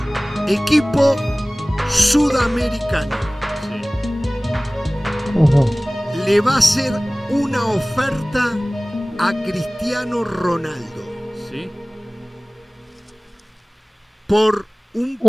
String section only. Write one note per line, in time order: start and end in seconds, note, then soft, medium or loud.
0.00 2.57 B2 medium
0.00 2.57 G#3 medium
0.00 2.57 G#4 medium
2.60 9.10 B2 medium
2.60 9.10 G#3 medium
2.60 9.10 A#5 medium
9.14 13.16 B2 medium
9.14 13.16 G#3 medium
9.14 13.16 A#4 medium